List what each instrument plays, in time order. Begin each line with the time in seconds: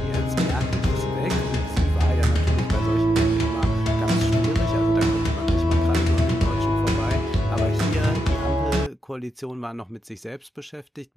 Already playing: fingered electric bass C3, twelve-string acoustic guitar G#3 C4 D#4 G#4
0.13 twelve-string acoustic guitar G#3 C4 D#4 G#4, floor tom
0.38 snare, clap
0.49 floor tom
0.59 twelve-string acoustic guitar G#3 C4 D#4 G#4, mid tom
0.72 mid tom
0.82 fingered electric bass C2, twelve-string acoustic guitar C3 D#3 G#3 C4 D#4 G#4, kick, floor tom
1.29 twelve-string acoustic guitar G#3 C4 D#4 G#4, snare, clap, floor tom
1.53 twelve-string acoustic guitar G#3 C4 D#4 G#4, floor tom
1.76 fingered electric bass D#2, twelve-string acoustic guitar G#3 C4 D#4 G#4, kick, clap
2.00 twelve-string acoustic guitar G#3 C4 D#4 G#4, floor tom
2.24 clap, mid tom
2.35 floor tom
2.47 twelve-string acoustic guitar G#3 C4 D#4 G#4, mid tom
2.58 mid tom
2.70 fingered electric bass A1, twelve-string acoustic guitar A2 E3 A3 C#4 E4 A4, kick, floor tom
3.16 twelve-string acoustic guitar A3 C#4 E4 A4, snare, clap, floor tom
3.40 twelve-string acoustic guitar A3 C#4 E4 A4, floor tom
3.62 fingered electric bass A2, twelve-string acoustic guitar A3 C#4 E4 A4, kick
3.86 twelve-string acoustic guitar A3 C#4 E4 A4, floor tom
4.09 snare, clap
4.21 floor tom
4.32 twelve-string acoustic guitar A3 C#4 E4 A4, mid tom
4.44 mid tom
4.56 fingered electric bass A1, twelve-string acoustic guitar A2 E3 A3 C#4 E4 A4, kick, floor tom
5.01 twelve-string acoustic guitar A3 C#4 E4 A4, snare, clap, floor tom
5.25 twelve-string acoustic guitar A3 C#4 E4 A4, floor tom
5.48 fingered electric bass E2, twelve-string acoustic guitar A3 C#4 E4 A4, kick
5.71 twelve-string acoustic guitar A3 C#4 E4 A4, floor tom
5.95 snare, clap
6.06 floor tom
6.18 twelve-string acoustic guitar A3 C#4 E4 A4, mid tom
6.29 mid tom
6.41 fingered electric bass G#1, twelve-string acoustic guitar G#2 E3 F#3 B3 E4 G#4, kick, floor tom
6.87 twelve-string acoustic guitar F#3 B3 E4 G#4, snare, clap, floor tom
7.10 twelve-string acoustic guitar F#3 B3 E4 G#4, floor tom
7.33 fingered electric bass G#2, twelve-string acoustic guitar F#3 B3 E4 G#4, kick
7.56 twelve-string acoustic guitar F#3 B3 E4 G#4, floor tom
7.80 snare, clap
7.92 floor tom
8.03 twelve-string acoustic guitar F#3 B3 E4 G#4, mid tom
8.15 mid tom
8.26 fingered electric bass C#2, twelve-string acoustic guitar C#3 G#3 C#4 E4 G#4, kick, floor tom
8.72 twelve-string acoustic guitar G#3 C#4 E4 G#4, snare, clap, floor tom